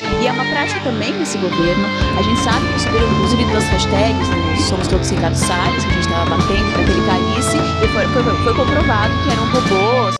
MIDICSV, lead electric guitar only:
0, 0, Header, 1, 2, 480
1, 0, Start_track
1, 0, Tempo, 484653
1, 79, Time_signature, 4, 2, 24, 8
1, 10068, End_track
2, 0, Start_track
2, 0, Title_t, "Lead electric guitar"
2, 0, Program_c, 0, 29
2, 51, Note_on_c, 0, 69, 76
2, 287, Note_off_c, 0, 69, 0
2, 302, Note_on_c, 0, 70, 66
2, 756, Note_off_c, 0, 70, 0
2, 1510, Note_on_c, 0, 72, 78
2, 1960, Note_off_c, 0, 72, 0
2, 2002, Note_on_c, 0, 72, 84
2, 2488, Note_off_c, 0, 72, 0
2, 2492, Note_on_c, 0, 74, 86
2, 2972, Note_off_c, 0, 74, 0
2, 2976, Note_on_c, 0, 72, 83
2, 3450, Note_on_c, 0, 69, 77
2, 3461, Note_off_c, 0, 72, 0
2, 3891, Note_off_c, 0, 69, 0
2, 3922, Note_on_c, 0, 69, 80
2, 4163, Note_on_c, 0, 72, 75
2, 4167, Note_off_c, 0, 69, 0
2, 4607, Note_off_c, 0, 72, 0
2, 5376, Note_on_c, 0, 72, 72
2, 5845, Note_off_c, 0, 72, 0
2, 5849, Note_on_c, 0, 73, 83
2, 6291, Note_off_c, 0, 73, 0
2, 6330, Note_on_c, 0, 74, 77
2, 6771, Note_off_c, 0, 74, 0
2, 6811, Note_on_c, 0, 73, 92
2, 7283, Note_on_c, 0, 76, 96
2, 7300, Note_off_c, 0, 73, 0
2, 7756, Note_on_c, 0, 74, 88
2, 7776, Note_off_c, 0, 76, 0
2, 8471, Note_off_c, 0, 74, 0
2, 8475, Note_on_c, 0, 73, 71
2, 8940, Note_off_c, 0, 73, 0
2, 8952, Note_on_c, 0, 73, 84
2, 9408, Note_off_c, 0, 73, 0
2, 9412, Note_on_c, 0, 74, 94
2, 10068, Note_off_c, 0, 74, 0
2, 10068, End_track
0, 0, End_of_file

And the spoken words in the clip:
E é uma prática também desse governo. A gente sabe que eles subiram, inclusive, duas hashtags do Somos Todos Ricardo Salles, que a gente estava batendo para que ele caísse. E foi, foi, foi- comprovado que eram robôs.